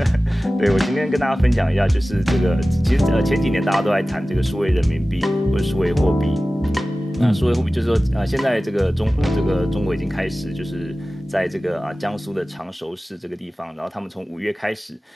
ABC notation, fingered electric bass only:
X:1
M:4/4
L:1/16
Q:"Swing 16ths" 1/4=78
K:Am
V:1 name="Fingered electric bass" clef=bass
A,,,2 z A,,, z3 B,,, G,,,2 z A,,, B,,,2 E,,, z | A,,,3 z4 B,,, z2 A,,,2 z C,, A,,,2 | D,,2 z D,, z3 E,,3 B,,,2 z2 E,,,2 | A,,,16 |]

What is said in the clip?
对，我今天跟大家分享一下，就是这个其实呃前几年大家都在谈这个数位人民币或者数位货币。那数位货币就是说呃现在这个中呃这个中国已经开始就是在这个啊江苏的常熟市这个地方，然后他们从五月开始